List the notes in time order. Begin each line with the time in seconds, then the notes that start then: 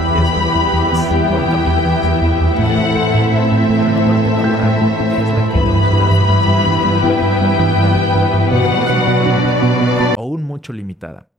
Already playing: E2 E3 B3 E4 G4 B4 E5 B5 E6
0.00 E2 E4
0.18 E2 E3
0.37 E2 G3
0.55 E2 G3
0.73 E2 E3
0.92 E3 B3
1.09 E2 E3 G3 E4 G5
1.29 E2 G3
1.48 E3 B3
1.67 E2 E3
1.85 E3 B3
2.03 E2 G3
2.22 E2 E3
2.40 E2 E4
2.57 A2 A3 C4 E4 A4 C5 F#5
2.78 A2
2.95 A2 A4
3.14 A2 A3
3.32 A2 C4 E5
3.51 A2 C4
3.69 A2 A3
3.88 A3 E4
4.06 A2 A3 C4 E4
4.25 A2 C4
4.44 A3 E4 G5 G6
4.63 A2 A3
4.81 A3 E4
4.99 A2 C4
5.18 A2 A3
5.37 A2 A4
5.54 G2 E3 B3 E4 G4 B4 E5 B5, taiko
5.73 G2
5.93 G2 E4
6.11 G2 E3
6.29 G2 G3
6.48 G2 G3
6.67 G2 E3
6.85 G3 B3
7.03 G2 E3 B3 E4 G5
7.22 G2 G3
7.41 G3 B3
7.59 G2 E3
7.78 G3 B3
7.96 G2 G3
8.15 G2 E3
8.33 G2 E4
8.50 B2 F#3 B3 D4 F#4 D5 F#5
8.71 B2
8.87 B2 B4 F#6
9.07 B2 B3
9.25 B2 D4 D5
9.43 B2 D4
9.62 B2 B3
9.80 B3 F#4
9.98 B2 B3 F#4 A5 A6